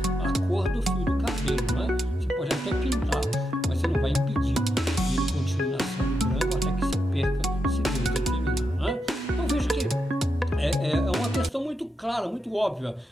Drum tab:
CC |----------------|----------------|----------------|x---------------|
HH |x--x----x---xxxx|x--x----x---x-xx|x--x----x---xxxx|x--x----x---x-xx|
CP |------------x---|--------x-------|----------------|--------x-------|
SD |------------o--r|--------o-----r-|-----r--------oo|--------o-----r-|

CC |----------------|----------------|----------------|
HH |x--x----x---xxxx|x--x----x---x-xx|x--x----x---xxxx|
CP |------------x---|--------x-------|------------x---|
SD |------------o--r|--------o-----r-|-----r------o---|